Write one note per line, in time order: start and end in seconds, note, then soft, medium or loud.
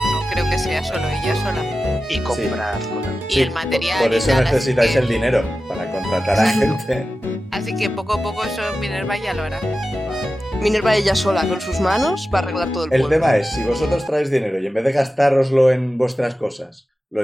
0.00 0.94 A4 medium
0.00 0.21 B5 loud
0.04 0.33 G#1 medium
0.04 0.15 C#3 medium
0.04 0.15 E3 medium
0.04 0.15 A3 medium
0.04 0.15 C#4 medium
0.04 0.15 F#4 medium
0.24 0.68 G#5 loud
0.34 0.63 F#1 medium
0.34 0.51 C#3 medium
0.34 0.51 E3 medium
0.34 0.51 A3 medium
0.34 0.51 C#4 medium
0.34 0.51 F#4 medium
0.52 0.64 A3 soft
0.52 0.64 C#4 medium
0.52 0.64 F#4 medium
0.64 0.93 E1 medium
0.64 0.75 C#3 medium
0.64 0.75 E3 medium
0.64 0.75 A3 medium
0.64 0.75 C#4 medium
0.64 0.75 F#4 loud
0.64 0.85 F#5 medium
0.84 0.98 E5 medium
0.94 1.23 F#1 medium
0.94 1.13 C#3 medium
0.94 1.13 E3 medium
0.94 1.13 A#3 medium
0.94 1.13 C#4 medium
0.94 1.14 F#4 medium
0.94 1.23 A#4 medium
0.94 1.15 F#5 loud
1.13 1.56 G#5 loud
1.24 1.53 G#1 medium
1.24 1.35 C#3 medium
1.24 1.35 E3 medium
1.24 1.35 A#3 loud
1.24 1.35 C#4 loud
1.24 1.35 F#4 loud
1.24 2.16 G#4 medium
1.53 1.83 A#1 medium
1.53 1.70 C#3 medium
1.53 1.70 E3 medium
1.53 1.71 A#3 medium
1.53 1.71 C#4 medium
1.53 1.70 F#4 medium
1.53 1.73 F#5 medium
1.71 1.83 A#3 soft
1.71 1.83 C#4 soft
1.71 1.83 F#4 medium
1.71 2.02 E5 loud
1.83 2.00 C#2 medium
1.83 1.94 C#3 medium
1.83 1.94 E3 medium
1.83 1.94 A#3 medium
1.83 1.94 C#4 medium
1.83 1.95 F#4 medium
2.03 3.18 D#5 medium
2.14 2.42 D#2 medium
2.14 2.33 B2 medium
2.14 2.33 F#3 medium
2.14 2.33 A3 medium
2.14 2.33 D#4 medium
2.14 2.45 F#4 medium
2.14 2.34 F#4 medium
2.43 2.72 E2 medium
2.43 2.55 B2 medium
2.43 2.55 F#3 medium
2.43 2.55 A3 loud
2.43 2.55 D#4 medium
2.43 2.55 F#4 loud
2.43 2.72 G#4 medium
2.73 3.02 A2 medium
2.73 2.91 B2 medium
2.73 2.90 F#3 medium
2.73 2.91 A3 medium
2.73 2.91 D#4 medium
2.73 2.89 F#4 medium
2.73 3.01 A4 medium
2.90 3.03 A3 soft
2.90 3.03 D#4 soft
2.90 3.03 F#4 medium
3.03 3.32 F#2 medium
3.03 3.14 B2 medium
3.03 3.14 F#3 medium
3.03 3.14 A3 medium
3.03 3.14 D#4 medium
3.03 3.14 F#4 medium
3.03 3.21 G#4 medium
3.21 3.33 A4 medium
3.33 3.62 E2 medium
3.33 3.53 E3 medium
3.33 3.53 B3 medium
3.33 3.53 D#4 medium
3.33 3.53 G#4 medium
3.62 3.92 D#2 medium
3.62 3.73 E3 medium
3.62 3.73 B3 medium
3.62 3.74 D#4 medium
3.62 3.74 G#4 medium
3.83 3.95 D5 medium
3.93 4.22 B1 medium
3.93 4.10 E3 medium
3.93 4.10 B3 medium
3.93 4.10 D#4 medium
3.93 4.10 G#4 medium
3.93 4.11 D#5 medium
4.12 4.23 B3 soft
4.12 4.24 D#4 soft
4.12 4.23 G#4 medium
4.12 4.26 C#5 medium
4.23 4.52 G#1 medium
4.23 4.34 E3 medium
4.23 4.34 B3 medium
4.23 4.35 D#4 medium
4.23 4.35 G#4 medium
4.23 4.41 A#4 medium
4.42 4.56 A4 medium
4.53 4.82 C#2 medium
4.53 4.73 C#3 medium
4.53 4.73 E3 medium
4.53 4.73 B3 medium
4.53 4.73 C#4 medium
4.53 4.71 G#4 medium
4.53 4.73 G#4 medium
4.72 4.85 A4 medium
4.83 5.12 A1 medium
4.83 4.94 C#3 medium
4.83 4.94 E3 medium
4.83 4.94 B3 medium
4.83 4.94 C#4 medium
4.83 4.95 G#4 medium
4.83 5.03 B4 medium
5.01 5.15 C#5 loud
5.13 5.42 B1 medium
5.13 5.30 C#3 medium
5.13 5.31 E3 medium
5.13 5.31 B3 medium
5.13 5.31 C#4 medium
5.13 5.30 G#4 medium
5.13 5.31 B4 medium
5.31 5.43 B3 soft
5.31 5.43 C#4 soft
5.31 5.46 D#4 medium
5.31 5.43 G#4 medium
5.43 5.72 D#2 medium
5.43 5.54 C#3 medium
5.43 5.54 E3 medium
5.43 5.54 B3 medium
5.43 5.54 C#4 medium
5.43 5.61 G#4 medium
5.43 5.55 G#4 medium
5.62 5.75 B4 medium
5.73 6.02 E2 medium
5.73 5.93 C#3 medium
5.73 5.93 E3 medium
5.73 5.93 A3 medium
5.73 5.93 C#4 medium
5.73 5.93 G#4 medium
5.73 5.85 C#5 medium
5.83 5.95 E5 medium
5.93 6.05 G#5 medium
6.02 6.32 F#2 medium
6.02 6.14 C#3 medium
6.02 6.14 E3 medium
6.02 6.14 A3 medium
6.02 6.14 C#4 loud
6.02 6.15 G#4 medium
6.02 6.21 B5 medium
6.22 6.90 G#5 loud
6.33 6.62 G#2 medium
6.33 6.50 C#3 medium
6.33 6.50 E3 medium
6.33 6.51 A3 medium
6.33 6.51 C#4 medium
6.33 6.50 G#4 medium
6.51 6.63 A3 soft
6.51 6.63 C#4 medium
6.51 6.63 G#4 medium
6.63 6.91 A2 medium
6.63 6.74 C#3 medium
6.63 6.74 E3 medium
6.63 6.74 A3 medium
6.63 6.75 C#4 medium
6.63 6.75 G#4 medium
6.92 7.22 B2 medium
6.92 7.12 B2 medium
6.92 7.12 F#3 medium
6.92 7.12 A3 medium
6.92 7.13 D#4 medium
6.92 7.13 F#4 medium
7.22 7.52 G#2 medium
7.22 7.33 B2 medium
7.22 7.33 F#3 medium
7.22 7.34 A3 medium
7.22 7.34 D#4 medium
7.22 7.34 F#4 loud
7.52 7.82 A2 medium
7.52 7.69 B2 medium
7.52 7.70 F#3 medium
7.52 7.70 A3 medium
7.52 7.70 D#4 medium
7.52 7.69 F#4 medium
7.70 7.82 A3 soft
7.70 7.82 D#4 soft
7.70 7.82 F#4 medium
7.82 8.12 F#2 medium
7.82 7.93 B2 medium
7.82 7.93 F#3 medium
7.82 7.94 A3 medium
7.82 7.94 D#4 medium
7.82 7.94 F#4 medium
8.12 8.42 E2 medium
8.12 8.32 E3 medium
8.12 8.32 B3 medium
8.12 8.32 C#4 medium
8.12 8.32 G#4 medium
8.12 8.29 E5 medium
8.31 8.45 F#5 loud
8.42 8.71 D#2 medium
8.42 8.53 E3 medium
8.42 8.53 B3 medium
8.42 8.54 C#4 medium
8.42 8.54 G#4 loud
8.42 8.61 D#5 medium
8.61 8.76 D5 medium
8.72 9.01 C#2 medium
8.72 8.89 E3 medium
8.72 8.89 B3 medium
8.72 8.89 C#4 medium
8.72 8.88 G#4 medium
8.72 8.91 C#5 medium
8.89 9.01 B3 soft
8.89 9.01 C#4 medium
8.89 9.06 E4 soft
8.89 9.02 G#4 medium
9.02 9.32 B1 medium
9.02 9.13 E3 medium
9.02 9.13 B3 medium
9.02 9.13 C#4 medium
9.02 9.13 G#4 loud
9.02 9.23 G#4 medium
9.21 9.35 B4 loud
9.33 9.61 F#1 medium
9.33 9.52 C#3 medium
9.33 9.52 E3 medium
9.33 9.52 A#3 medium
9.33 9.52 C#4 medium
9.33 9.52 F#4 medium
9.33 9.49 A#4 medium
9.50 9.64 C#5 medium
9.61 9.91 G#1 medium
9.61 9.72 C#3 medium
9.61 9.72 E3 medium
9.61 9.73 A#3 medium
9.61 9.73 C#4 loud
9.61 9.73 F#4 loud
9.61 9.75 E5 medium
9.73 9.84 G#5 loud
9.83 9.95 F#5 medium
9.91 10.21 A#1 medium
9.91 10.08 C#3 medium
9.91 10.09 E3 medium
9.91 10.09 A#3 medium
9.91 10.08 C#4 medium
9.91 10.07 F#4 medium
9.91 10.10 E5 medium
10.08 10.21 A#3 soft
10.08 10.21 C#4 soft
10.08 10.21 F#4 medium
10.08 10.26 D#5 medium
10.21 10.51 C2 medium
10.21 10.32 C#3 medium
10.21 10.33 E3 medium
10.21 10.33 A#3 loud
10.21 10.33 C#4 medium
10.21 10.33 F#4 loud
10.21 10.40 C#5 medium
10.40 10.54 B4 medium
10.52 10.81 B1 medium
10.52 10.71 B2 medium
10.52 10.71 F#3 medium
10.52 10.72 A3 medium
10.52 10.72 D#4 medium
10.52 10.72 F#4 medium
10.52 10.69 A4 medium
10.70 10.84 A#4 medium
10.81 11.10 C#2 loud
10.81 10.92 B2 medium
10.81 10.93 F#3 medium
10.81 10.92 A3 loud
10.81 10.93 D#4 loud
10.81 10.93 F#4 loud
10.81 11.02 B4 medium
11.00 11.14 C#5 medium
11.11 11.40 F#2 medium
11.11 11.29 B2 medium
11.11 11.29 F#3 medium
11.11 11.29 A3 medium
11.11 11.28 D#4 medium
11.11 11.27 F#4 medium
11.11 11.31 D#5 medium
11.28 11.41 A3 medium
11.28 11.41 D#4 medium
11.28 11.41 F#4 medium
11.28 11.44 E5 loud
11.41 11.71 F2 medium
11.41 11.52 B2 medium
11.41 11.52 F#3 medium
11.41 11.53 A3 medium
11.41 11.53 D#4 loud
11.41 11.53 F#4 loud
11.41 11.59 F#5 medium
11.60 11.75 D#5 medium
11.71 12.01 E2 medium
11.71 11.91 E3 medium
11.71 11.92 B3 medium
11.71 11.92 D#4 medium
11.71 11.92 G#4 medium
11.71 11.89 E5 medium
11.90 11.97 G#5 loud
12.01 12.31 G#2 medium
12.01 12.13 E3 medium
12.01 12.13 B3 medium
12.01 12.13 D#4 medium
12.01 12.13 G#4 loud
12.31 12.61 F#2 medium
12.31 12.49 E3 medium
12.31 12.49 B3 medium
12.31 12.49 D#4 medium
12.31 12.49 G#4 medium
12.50 12.62 B3 soft
12.50 12.62 D#4 medium
12.50 12.62 G#4 medium
12.62 12.91 E2 medium
12.62 12.73 E3 medium
12.62 12.73 B3 medium
12.62 12.73 D#4 medium
12.62 12.73 G#4 loud
12.91 13.21 C#2 medium
12.91 13.11 C#3 medium
12.91 13.11 E3 medium
12.91 13.12 B3 medium
12.91 13.12 C#4 medium
12.91 13.12 G#4 medium
13.21 13.51 A1 medium
13.21 13.32 C#3 medium
13.21 13.32 E3 medium
13.21 13.33 B3 medium
13.21 13.33 C#4 medium
13.21 13.33 G#4 medium
13.41 13.55 G5 medium
13.52 13.81 B1 medium
13.52 13.69 C#3 medium
13.52 13.69 E3 medium
13.52 13.69 B3 medium
13.52 13.69 C#4 medium
13.52 13.68 G#4 medium
13.52 13.70 G#5 loud
13.69 13.82 B3 soft
13.69 13.82 C#4 soft
13.69 13.81 G#4 medium
13.69 13.85 B4 medium
13.82 13.98 C#2 medium
13.82 13.93 C#3 medium
13.82 13.93 E3 medium
13.82 13.93 B3 medium
13.82 13.93 C#4 medium
13.82 13.94 G#4 medium
13.82 14.01 D#5 medium
14.02 14.08 G#5 loud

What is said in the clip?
No creo que sea bueno. solo ella sola. Y comprar cosas. Y Sí, el por- material. Por, eso tal, necesitáis que- el dinero, para contratar a gente. Así que poco a poco eso Minerva ya lo hará. Vale. Minerva ella sola, con sus manos, va a arreglar todo el, El pueblo. tema es, si vosotros traéis dinero y en vez de gastároslo en vuestras cosas, lo